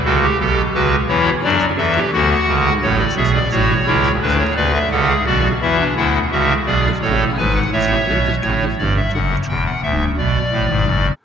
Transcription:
<<
  \new Staff \with { instrumentName = "Pipe organ" } { \time 4/4 \key a \mixolydian \tempo 4 = 86 << { a'16 g'16 a'8 b'8 cis''8 d''8 e''8 fis''4 | cis''16 d''16 e''16 d''16 cis''4 b'16 cis''16 d''16 e''16 fis''8 d''8 | e''8 fis''8 e''8 d''8 cis''8 gis''16 fis''16 e''4 | cis''8 d''16 e''16 fis''8 g''16 fis''16 e''8 d''4. | } \\ { fis'8 g'8 fis'8 e'8 d'8 a'16 g'16 fis'4 | a'8 gis'8 fis'8 e'8 d'8 b'8 a'16 gis'16 fis'8 | e'16 d'16 e'8 fis'8 gis'8 a'8 b'8 cis''4 | r1 | } >> }
  \new Staff \with { instrumentName = "Pipe organ" } { \clef bass \time 4/4 \key a \mixolydian <cis, cis>8 <b,, b,>8 <cis, cis>8 <e, e>8 <fis, fis>8 <e, e>8 <d, d>8 <cis, cis>8 | <a,, a,>8 <b,, b,>8 <a,, a,>8 <cis, cis>8 <d, d>8 <d, d>8 <cis, cis>8 <b,, b,>8 | <e, e>8 <d, d>8 <cis, cis>8 <b,, b,>8 <a,, a,>8 <gis,, gis,>8 <a,, a,>8 <b,, b,>8 | <a,, a,>8 <g,, g,>8 <fis,, fis,>8 <e,, e,>8 <d,, d,>8 <b,, b,>8 <a,, a,>16 <gis,, gis,>16 <fis,, fis,>8 | }
>>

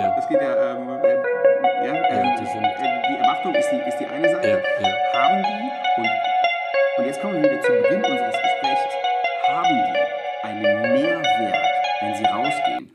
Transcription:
\new Staff \with { instrumentName = "Synth pluck" } { \time 4/4 \key cis \phrygian \tempo 4 = 150 eis''8. cis''4.~ cis''16 cis''8 b'8 cis''8 | fis''8. eis''16 fis''8 gis''4 fis''8 eis''8 fis''8 | fis''8. d''4.~ d''16 d''8 cis''8 d''8 | fis''8. eis''16 fis''8 gis''4 fis''8 eis''8 fis''8 |
eis''8. cis''4.~ cis''16 cis''8 b'8 cis''8 | fis''8. eis''16 fis''8 gis''4 fis''8 eis''8 fis''8 | fis''8. d''4.~ d''16 d''8 cis''8 d''8 | fis''8. eis''16 fis''8 gis''4 fis''8 eis''8 fis''8 | }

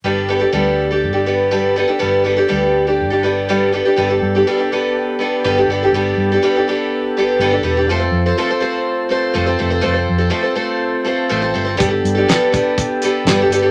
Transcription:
<<
  \new Staff \with { instrumentName = "Tonewheel organ" } { \time 4/4 \key g \mixolydian \tempo 4 = 123 r1 | r1 | <b g' a'>1~ | <b g' a'>1 |
<c' f' a'>1~ | <c' f' a'>1 | <b g' a'>1 | }
  \new Staff \with { instrumentName = "Twelve-string acoustic guitar" } { \time 4/4 \key g \mixolydian <g b d' g' a'>8 <b d' g' a'>16 <d' g' a'>16 <g b d' g' a'>8. <d' g' a'>8 <d' g' a'>16 <b d' g' a'>8 <g b d' g' a'>8 <b d' g' a'>16 <d' g' a'>16 | <g b d' g' a'>8 <b d' g' a'>16 <d' g' a'>16 <g b d' g' a'>8. <d' g' a'>8 <d' g' a'>16 <b d' g' a'>8 <g b d' g' a'>8 <b d' g' a'>16 <d' g' a'>16 | <g b d' g' a'>16 <d' g' a'>8 <d' g' a'>16 <g b d' g' a'>16 <d' g' a'>16 <b d' g' a'>4 <b d' g' a'>8 <g b d' g' a'>16 <d' g' a'>16 <b d' g' a'>16 <d' g' a'>16 | <g b d' g' a'>8. <d' g' a'>16 <g b d' g' a'>16 <d' g' a'>16 <b d' g' a'>4 <b d' g' a'>8 <g b d' g' a'>16 <d' g' a'>16 <b d' g' a'>16 <d' g' a'>16 |
<f a c' a' c''>16 <c' a' c''>8 <c' a' c''>16 <f a c' a' c''>16 <c' a' c''>16 <a c' a' c''>4 <a c' a' c''>8 <f a c' a' c''>16 <c' a' c''>16 <a c' a' c''>16 <c' a' c''>16 | <f a c' a' c''>16 <c' a' c''>8 <c' a' c''>16 <f a c' a' c''>16 <c' a' c''>16 <a c' a' c''>4 <a c' a' c''>8 <f a c' a' c''>16 <c' a' c''>16 <a c' a' c''>16 <c' a' c''>16 | <g b d' g' a'>16 <d' g' a'>8 <d' g' a'>16 <g b d' g' a'>8 <b d' g' a'>4 <b d' g' a'>8 <g b d' g' a'>16 <d' g' a'>16 <b d' g' a'>16 <d' g' a'>16 | }
  \new Staff \with { instrumentName = "Fingered electric bass" } { \clef bass \time 4/4 \key g \mixolydian g,,4 d,4 g,,2 | g,,4 d,4 g,,2 | g,,8 g,8 r2 g,,8 g,,8 | g,,8 g,8 r2 g,,8 e,,8 |
f,,8 f,8 r2 f,,8 f,,8 | f,,8 f,8 r2 a,,8 g,,8 | g,,8 g,8 r2 g,,8 g,,8 | }
  \new DrumStaff \with { instrumentName = "Drums" } \drummode { \time 4/4 r4 r4 r4 r4 | r4 r4 r4 r4 | r4 r4 r4 r4 | r4 r4 r4 r4 |
r4 r4 r4 r4 | r4 r4 r4 r4 | <hh bd>8 hh8 <hh sn>8 <hh bd>8 <hh bd>8 hh8 <hh sn>8 hh8 | }
>>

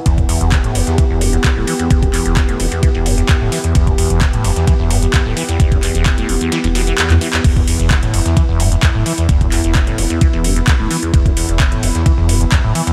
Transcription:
<<
  \new Staff \with { instrumentName = "Ambient pad" } { \time 4/4 \key e \minor \tempo 4 = 130 << { g'1~ | g'1~ | g'1~ | g'1 |
e'1~ | e'1~ | e'1 | } \\ { <e b>1~ | <e b>1~ | <e b>1~ | <e b>1~ |
<e b>1~ | <e b>1~ | <e b>1 | } >> }
  \new Staff \with { instrumentName = "Acid bass" } { \clef bass \time 4/4 \key e \minor e,16 g,16 e,16 e,16 e16 a,16 e,16 e,16 e16 e,16 g,16 e,16 e,16 a,16 e16 e,16 | r16 g,16 e,16 e,16 e16 a,16 e,16 e,16 e16 e,16 g,16 e,16 e,16 a,16 e16 e,16 | e,16 g,16 e,16 e,16 e16 a,16 e,16 e,16 e16 e,16 g,16 e,16 e,16 a,16 e16 e,16 | e,16 g,16 e,16 e,16 e16 a,16 e,16 e,16 e16 e,16 b,16 e16 e,16 d16 e16 e,16 |
e,16 g,16 e,16 e,16 e16 a,16 e,16 e,16 e16 e,16 g,16 e,16 e,16 a,16 e16 e,16 | r16 g,16 e,16 e,16 e16 a,16 e,16 e,16 e16 e,16 g,16 e,16 e,16 a,16 e16 e,16 | e,16 g,16 e,16 e,16 e16 a,16 e,16 e,16 e16 e,16 g,16 e,16 e,16 a,16 e16 e,16 | }
  \new Staff \with { instrumentName = "Sub bass" } { \clef bass \time 4/4 \key e \minor e,,8 r16 e,,8 r16 e,,16 r8 e,,8 r8 d,,16 r8 | e,,8 r16 e,,8 r16 e,,16 r8 e,,8 r8 d,,16 r8 | e,,8 r16 e,,8 r16 e,,16 r8 e,,8 r8 d,,16 r8 | e,,8 r16 e,,8 r16 e,,16 r8 e,,8 r8 e,16 r8 |
e,,8 r16 e,,8 r16 e,,16 r8 e,,8 r8 d,,16 r8 | e,,8 r16 e,,8 r16 e,,16 r8 e,,8 r8 d,,16 r8 | e,,8 r16 e,,8 r16 e,,16 r8 e,,8 r8 d,,16 r8 | }
  \new DrumStaff \with { instrumentName = "Drums" } \drummode { \time 4/4 <hh bd cymr>16 <hh bd>16 <hho cymr>16 hh16 <hc hh bd cymr sn>16 hh16 <hho cymr>16 <hh sn>16 <hh bd cymr>8 <hho cymr>16 hh16 <hc hh bd cymr sn>8 <hho cymr>16 <hh cymr>16 | <hh bd cymr>16 <hh bd cymr>16 <hc hho cymr>16 hh16 <hc hh bd cymr sn>16 hh16 <hho cymr>16 <hh cymr>16 <hh bd cymr>16 cymr16 <hho cymr>16 hh16 <hc hh bd cymr sn>8 hho16 hh16 | <hh bd cymr>16 <hh bd>16 <hho cymr>16 hh16 <hc hh bd cymr sn>16 hh16 <hho cymr>16 <hh sn>16 <hh bd cymr>8 <hho cymr>16 hh16 <hc hh bd cymr sn>8 <hho cymr>16 <hh cymr>16 | <hh bd cymr>16 <hh bd cymr>16 <hc hho cymr>16 hh16 <hc hh bd cymr sn>16 hh16 hho16 hh16 <hh cymr sn>16 <hh cymr>16 <hho cymr sn>16 hh16 <hc hh cymr sn>16 <hc hh>16 <hho cymr>16 <hc cymr sn>16 |
<cymc hh bd cymr>16 <hh bd>16 <hho cymr>16 hh16 <hc hh bd cymr sn>16 hh16 <hho cymr>16 <hh sn>16 <hh bd cymr>8 <hho cymr>16 hh16 <hc hh bd cymr sn>8 <hho cymr>16 <hh cymr>16 | <hh bd cymr>16 <hh bd cymr>16 <hc hho cymr>16 hh16 <hc hh bd cymr sn>16 hh16 <hho cymr>16 <hh cymr>16 <hh bd cymr>16 cymr16 <hho cymr>16 hh16 <hc hh bd cymr sn>8 hho16 hh16 | <hh bd cymr>16 <hh bd>16 <hho cymr>16 hh16 <hc hh bd cymr sn>16 hh16 <hho cymr>16 <hh sn>16 <hh bd cymr>8 <hho cymr>16 hh16 <hc hh bd cymr sn>8 <hho cymr>16 <hh cymr>16 | }
>>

